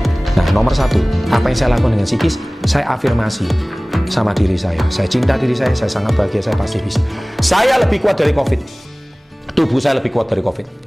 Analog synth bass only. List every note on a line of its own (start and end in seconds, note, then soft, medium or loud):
0.16 0.22 F1 medium
0.26 0.33 F1 loud
0.37 0.44 F1 medium
0.59 0.66 F1 medium
0.70 0.76 F1 loud
0.80 0.87 F1 medium
1.02 1.09 F1 medium
1.13 1.20 F2 loud
1.24 1.30 F2 medium
1.45 1.52 F1 medium
1.56 1.63 F1 medium
1.67 1.73 D#1 medium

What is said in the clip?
Nah, nomor satu, apa yang saya lakukan dengan psikis? Saya afirmasi sama diri saya. Saya cinta diri saya, saya sangat bahagia, saya pasti bisa. Saya lebih kuat dari COVID. Tubuh saya lebih kuat dari COVID.